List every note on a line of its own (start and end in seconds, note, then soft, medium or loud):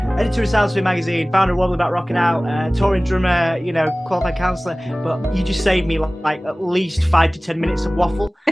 0.00 0.99 A#2 medium
0.00 0.26 F#5 medium
0.05 0.58 A#1 medium
0.05 1.00 A#3 medium
0.05 1.01 C#4 medium
0.05 1.02 G#4 medium
0.10 1.03 C5 loud
1.45 1.76 F1 loud
2.10 2.60 A#2 medium
2.10 2.61 A#3 medium
2.10 2.62 C#4 medium
2.15 2.63 G#4 medium
2.15 2.64 A#4 medium
2.70 2.81 A#1 medium
2.79 3.75 B2 medium
2.79 3.76 B3 medium
2.79 3.77 D4 medium
2.79 3.89 A4 loud
2.83 3.34 B1 loud
2.83 3.78 A4 medium
2.83 3.79 C#5 medium
3.87 4.02 F#5 medium
4.21 4.52 F#1 loud
4.21 5.27 E5 loud
4.86 5.21 B2 medium
4.86 5.22 B3 medium
4.86 5.23 D4 medium
4.91 5.24 A4 medium
4.91 5.25 D5 medium
5.20 6.09 G#1 loud
5.20 6.33 G#3 medium
5.20 6.34 D#4 medium
5.20 6.35 F#4 medium
5.24 6.36 A#4 medium
5.24 6.37 B4 medium
5.24 5.59 D#5 loud
5.59 6.58 G#4 medium
6.97 7.28 D#2 loud
7.61 8.11 G#3 medium
7.61 8.12 D#4 medium
7.61 8.13 F#4 medium
7.66 7.97 G#1 loud
7.66 8.14 A#4 medium
7.66 8.15 B4 medium
8.00 8.28 G1 medium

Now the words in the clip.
Editor of SoundSphere magazine, founder of Wobbling About Rocking Out, uh, touring drummer, you know, qualified counselor. But you just saved me like at least five to ten minutes of waffle.